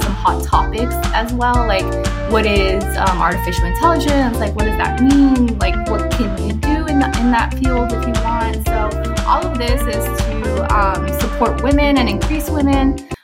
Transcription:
Already playing: A5
0.01 A1, kick, snare, clap, closed hi-hat
0.27 C#2 C4 E4 F4 A4, open hi-hat
0.40 closed hi-hat
0.52 C2 D4 F4 G4 A#4 G5, kick, closed hi-hat
0.78 C2 F5, closed hi-hat
0.91 closed hi-hat
1.03 kick, snare, clap, closed hi-hat
1.14 E5
1.28 A#1, closed hi-hat
1.41 closed hi-hat
1.54 A#1 E5, kick, closed hi-hat
1.79 A#1 D4 F4 G4 A#4 D5, closed hi-hat
1.92 closed hi-hat
2.05 A1 D5, kick, snare, clap, closed hi-hat
2.30 C#2 D4 F4 G4 C5 E5, open hi-hat
2.43 closed hi-hat
2.56 C2 D4 E4 G4 A4, kick, closed hi-hat
2.62 F4
2.68 closed hi-hat
2.81 C2 G5, closed hi-hat
2.94 closed hi-hat
3.07 A#5, kick, snare, clap, closed hi-hat
3.19 closed hi-hat
3.32 A#1, closed hi-hat
3.44 closed hi-hat
3.57 A#1, kick, closed hi-hat
3.82 A#1 D4 F4 G4 A#4, closed hi-hat
3.96 closed hi-hat
4.08 A1, kick, snare, clap, closed hi-hat
4.21 closed hi-hat
4.34 D#2 D4 F4 G4 C5, open hi-hat
4.47 closed hi-hat
4.59 D2 C4 D4 E4 F4 A4 A5, kick, closed hi-hat
4.85 D2 G5, muted clean electric guitar stroke, closed hi-hat
4.98 C4, closed hi-hat
5.10 muted clean electric guitar stroke, kick, snare, clap, closed hi-hat
5.36 C2 D4, closed hi-hat
5.48 C4, closed hi-hat
5.61 C2 F5, kick, closed hi-hat
5.74 A3
5.86 C2 C4 E4 F4 C5 E5, muted clean electric guitar stroke, closed hi-hat
5.99 C4, closed hi-hat
6.11 A1 E5, kick, snare, clap, closed hi-hat
6.25 D4
6.37 D#2 C4 E4 F4 A4, muted clean electric guitar stroke, open hi-hat
6.50 A3, closed hi-hat
6.63 D2 C4 D4 E4 F4 C5 A5, kick, closed hi-hat
6.88 D2 G5, muted clean electric guitar stroke, closed hi-hat
7.01 C4, closed hi-hat
7.14 muted clean electric guitar stroke, kick, snare, clap, closed hi-hat
7.39 C2 D4, closed hi-hat
7.51 C4, closed hi-hat
7.64 C2 F5, kick, closed hi-hat
7.77 A3
7.89 C2 C4 E4 F4 G4 E5, muted clean electric guitar stroke, closed hi-hat
8.03 C4, closed hi-hat
8.15 A1 E5, kick, snare, clap, closed hi-hat
8.28 D4
8.40 C#2 C4 E4 F4 A4, muted clean electric guitar stroke, open hi-hat
8.53 A3, closed hi-hat
8.66 C2 C4 D4 F4 G4 A4 F5, kick, closed hi-hat
8.73 A#4
8.85 D#5
8.91 C2 E5, muted clean electric guitar stroke, closed hi-hat
9.04 A#3, closed hi-hat
9.17 muted clean electric guitar stroke, kick, snare, clap, closed hi-hat
9.42 A#1 D4, closed hi-hat
9.55 C4, closed hi-hat
9.68 A#1 D5, kick, closed hi-hat
9.81 A#3
9.93 A#1 D4 F4 G4 A#4, muted clean electric guitar stroke, closed hi-hat
10.06 C4, closed hi-hat
10.18 A1, kick, snare, clap, closed hi-hat
10.32 D4
10.42 D#2 D4 F4 G4 A#4 B4 C5, muted clean electric guitar stroke, open hi-hat
10.57 A#3 D5, closed hi-hat
10.69 D2 D4 E4 F4 G4 C5, kick, closed hi-hat
10.82 closed hi-hat
10.95 D2, muted clean electric guitar stroke, closed hi-hat
11.08 C4, closed hi-hat
11.20 muted clean electric guitar stroke, kick, snare, clap, closed hi-hat
11.33 closed hi-hat
11.46 C2 D4, closed hi-hat
11.58 C4, closed hi-hat
11.71 C2, kick, closed hi-hat
11.84 A3
11.96 C2 E4 F4 G4 C5, muted clean electric guitar stroke, closed hi-hat
12.09 A1 C4, closed hi-hat
12.22 A1, kick, snare, clap, closed hi-hat
12.35 D4, closed hi-hat
12.47 E2 E4 F4 G4 C5, muted clean electric guitar stroke, open hi-hat
12.60 D#2 A3, closed hi-hat
12.72 D2 D4 E4 F4 G4 C5, kick, closed hi-hat
12.98 muted clean electric guitar stroke, closed hi-hat
13.10 D2 C4 E4 F4 G4 C5

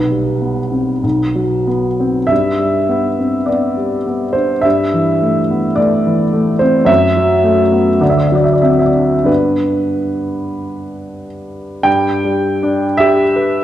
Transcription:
Already playing: B1 B4
0.10 G3
0.41 B3
0.72 C4
1.03 B1
1.35 F#3
1.67 B3
2.00 C4
2.27 G2 E5
2.59 G3
2.89 B3
3.19 C4
3.46 B3 D5
3.77 G3
4.06 B3
4.33 D4 C5
4.61 G2 E5
4.94 E3
5.22 A3
5.50 B3
5.76 A3 D5
6.07 E3
6.33 A3
6.59 C4 C5
6.85 F#2 E5
7.17 F#3
7.44 A3
7.72 B3
8.01 D2 D5
8.10 E5
8.17 D5
8.27 E5
8.32 F#3 D5
8.44 E5
8.53 D5
8.62 C4 E5
8.71 D5
8.79 E5
8.86 D5
8.95 D4
9.24 G2 G3 B3 D4 B4
11.83 G2 G5
12.25 G3
12.63 D4
12.97 G4 E5
13.36 B4

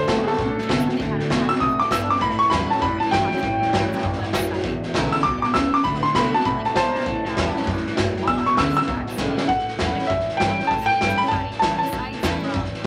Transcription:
0.08 A2 D3 A3 B3 C4 F#4 A4, kick, snare, hi-hat pedal
0.23 D3 G#4, muted upright bass stroke, snare
0.27 B3 A4
0.33 snare
0.38 A2 B2 D3 A3, kick, snare
0.58 D3 A3, snare
0.69 C3 D3 A3 B3 C4 F#4, kick, snare, hi-hat pedal
0.88 D3 B3 C4 F#4, muted upright bass stroke, snare
0.99 D2 D3 A3, kick, snare
1.19 A2 D3 A3, snare
1.30 C3 D3 A3 B3 C4 F#4, kick, snare, hi-hat pedal
1.49 D3 B3 C4 F#4 E6, muted upright bass stroke, snare
1.55 snare
1.60 B2 C3 D3 A3 D#6, kick, snare
1.80 D3 A3 D6, muted upright bass stroke, snare
1.91 G2 A2 D3 B3 E6, kick, snare, hi-hat pedal
2.10 B1 D3 B3 D6, snare
2.16 snare
2.21 A2 E3 B5, kick, snare
2.30 snare
2.39 C#2 A2 E3 C#6, snare
2.50 E2 A2 E3 F#3 G3 C#4 E4 B5, kick, snare, hi-hat pedal
2.70 A2 F#3 C#4 E4 A5, snare
2.77 snare
2.82 E2 F#2 A2 E3 B5, kick, snare
3.00 A2 E3 A5, snare
3.11 G2 A2 E3 F#3 G3 C#4 E4 G5, kick, snare, hi-hat pedal
3.31 A2 F#3 C#4 E4, snare
3.37 snare
3.42 A1 A2 E3, kick, snare
3.61 E2 A2 E3, snare
3.73 G2 A2 E3 F#3 G3 C#4 E4, kick, snare, hi-hat pedal
3.92 A2 F#3 C#4 E4, muted upright bass stroke, snare
3.98 snare
4.03 F#2 G2 A2 E3, kick, snare
4.12 snare
4.22 A2 E3, muted upright bass stroke, snare
4.33 F#2 A2 F#3, kick, snare, hi-hat pedal
4.52 F#1 A2 F#3, snare
4.59 snare
4.63 E1 E2 B2, kick, snare
4.83 G#1 E2 B2, snare
4.94 B1 E2 C#3 D3 G#3 B3 E4, kick, snare, hi-hat pedal
5.12 E2 C#3 E6, snare
5.19 snare
5.23 C#2 E2 B2 D6, kick, snare
5.42 E2 B2 D6, muted upright bass stroke, snare
5.54 D2 E2 C#3 E6, kick, snare, hi-hat pedal
5.74 E2 C#3 D6, muted upright bass stroke, snare
5.84 D2 D3 A3 B5, kick, snare
5.94 snare
6.03 A2 D3 A3 C6, snare
6.15 C3 D3 A3 B3 C4 F#4 B5, kick, snare, hi-hat pedal
6.34 D3 B3 C4 F#4 A5, muted upright bass stroke, snare
6.40 snare
6.45 B2 C3 D3 A3 B5, kick, snare
6.64 D3 A3 A5, muted upright bass stroke, snare
6.76 A2 B2 D3 B3 C5 A5, kick, snare, hi-hat pedal
6.95 F#2 D3 B3, snare
7.00 snare
7.05 A1 A2 E3, kick, snare
7.25 C#2 A2 E3, snare
7.37 E2 A2 E3 F#3 G3 C#4 E4, kick, snare, hi-hat pedal
7.55 A2 F#3 C#4 E4, snare
7.62 snare
7.67 F#2 G2 A2 E3, kick, snare
7.77 snare
7.87 A2 E3, muted upright bass stroke, snare
7.97 F#2 G2 A2 F#3, kick, snare, hi-hat pedal
8.16 A2 F#3, muted upright bass stroke, snare
8.27 E1 E2 B2 E6, kick, snare
8.37 snare
8.46 B1 E2 B2 C#6, snare
8.57 D2 E2 C#3 D3 G#3 B3 E4 E6, kick, snare, hi-hat pedal
8.77 E2 C#3 B3 E4 E6, snare
8.82 snare
8.87 C#2 E2 B2, kick, snare
9.06 E2 B2, muted upright bass stroke, snare
9.17 B1 E2 C#3 D3 G#3 B3 E4, kick, snare, hi-hat pedal
9.37 G#1 E2 C#3 B3 E4, snare
9.48 A1 A2 F#5, kick, snare
9.59 snare
9.68 C#2, snare
9.79 E2 E3 G3 C#4 E4, kick, snare, hi-hat pedal
9.98 C#4 E4, snare
10.04 E5, snare
10.09 E2 F#2, kick, snare
10.20 snare
10.29 snare
10.37 G2 E3 G3 G5, kick, snare, hi-hat pedal
10.42 C#4 E4
10.59 C#4 E4, muted upright bass stroke, snare
10.67 A1 A2 A5, kick, snare
10.81 snare
10.86 E2 G5, snare
11.01 G2 E3 G3 C#4 E4, kick, snare, hi-hat pedal
11.18 E4 B5, muted upright bass stroke, snare
11.23 C#4, snare
11.28 F#2 A5, kick, snare
11.33 E2
11.51 muted upright bass stroke, snare
11.59 E2 E3 G3 A5, kick, snare, hi-hat pedal
11.63 C#4 E4
11.79 C#2 C#4 E4 A5, snare
11.93 A1 A2, kick, snare
12.11 C#2, snare
12.23 E2 E3 G3 C#4 E4, kick, snare, hi-hat pedal
12.42 C#4 E4, snare
12.48 snare
12.54 E2 F#2, kick, snare
12.64 snare
12.74 snare

